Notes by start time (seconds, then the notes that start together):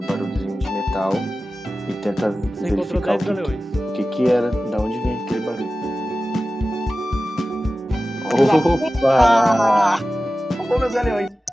Already playing: E5
0.08 A2 E3 G3 C4 G4, snare, clap, shaker
0.23 shaker
0.33 E3 G3 C4 G4, kick
0.47 G3 C4 G4, shaker
0.61 A5, kick, shaker
0.74 G3 C4 G4, shaker
0.87 E3 G3 C4 G4, kick
1.01 snare, shaker
1.12 A2 E3 G3 C4 G4 G5, snare, clap, shaker
1.26 G3 C4 G4, shaker
1.39 E3 G3 D4 G4, shaker
1.51 G5, shaker
1.65 E2 B2 E3 G3 D4 G4 E5, shaker
1.79 shaker
1.91 E3 G3 D4 G4, clap, shaker
2.05 shaker
2.17 E2 B2 E3 G3 D4 G4, snare, clap, shaker
2.31 shaker
2.43 E3 G3 D4 G4, kick
2.56 E3 G3 D4 G4, shaker
2.69 kick, shaker
2.82 E3 G3 D4 G4, shaker
2.96 E3 G3 D4 G4, kick, shaker
3.09 shaker
3.21 E2 B2 E3 G3 D4 G4, snare, clap, shaker
3.35 E3 G3 D4 G4, shaker
3.47 E3 G3 D4 G4, kick, shaker
3.61 shaker
3.72 G3 B3 D4 A4, kick, shaker
3.77 D5
3.88 shaker
3.99 G3 B3 D4 A4, shaker
4.14 shaker
4.24 G3 B3 D4 A4, snare, clap, shaker
4.40 shaker
4.51 G3 B3 D4 A4, kick, shaker
4.63 B3 D4 A4, shaker
4.78 A5, kick, shaker
4.90 B3 D4 A4, shaker
5.02 G3 B3 D4 A4, kick
5.18 snare, shaker
5.29 G3 B3 D4 A4 G5, snare, clap, shaker
5.43 B3 D4 A4, shaker
5.55 F#3 A3 D4 F#4, shaker
5.60 A5
5.70 shaker
5.81 F#3 A3 D4 F#4, shaker
5.96 shaker
6.07 F#3 A3 D4 F#4
6.22 shaker
6.33 F#3 A3 D4 F#4, snare, clap, shaker
6.48 shaker
6.59 F#3 A3 D4 F#4, kick
6.64 A5
6.71 A3 D4 F#4, shaker
6.86 D6, kick, shaker
6.97 A3 D4 F#4, shaker
7.11 F#3 A3 D4 F#4, kick, shaker
7.26 snare, shaker
7.36 F#3 A3 D4 F#4, snare, clap, shaker
7.50 A3 D4 F#4, shaker
7.62 F#3 A3 D4 F#4, kick, shaker
7.78 shaker
7.88 A2 E3 G3 C4 G4 G5, kick, shaker
8.04 shaker
8.14 E3 G3 C4 G4
8.31 shaker
8.42 A2 E3 G3 C4 G4, snare, clap, shaker
8.56 shaker
8.68 E3 G3 C4 G4, kick, shaker
8.81 C4 G4, shaker
8.85 G3
8.94 G5, kick, shaker
9.07 G3 C4 G4, shaker
9.19 E3 G3 C4 G4, kick, shaker
9.34 shaker
9.46 A2 E3 G3 C4 G4, snare, clap, shaker
9.50 E5
9.58 G3 C4 G4, shaker
9.71 E3 G3 D4 E4, shaker
9.85 shaker
9.98 E2 B2 E3 G3 D4 E4 D5, shaker
10.11 shaker
10.23 E3 G3 D4 E4
10.38 shaker
10.50 E2 B2 E3 G3 D4 E4 E5, snare, clap, shaker
10.63 shaker
10.76 E3 G3 D4 E4, kick
10.90 E3 G3 D4 E4 F#5, shaker
11.02 D3 A3 D4, kick, shaker
11.07 F#4
11.16 D4 F#4, shaker
11.21 A3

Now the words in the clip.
o barulhozinho de metal e tenta Você verificar 10 o que, galeões. o que que era, da onde vinha aquele barulho. Opa! Roubou meus galeões.